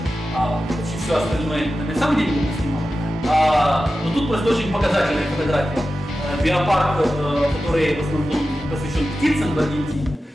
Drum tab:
HH |o---o---o---o---|o---o---o---o---|o---o---o---o---|o---o---o---o---|
SD |----o-------o---|-o--o-------o---|-o--o-------o---|----o-------o---|
BD |o-------o------o|o-------o-----o-|--------o------o|o-------o------o|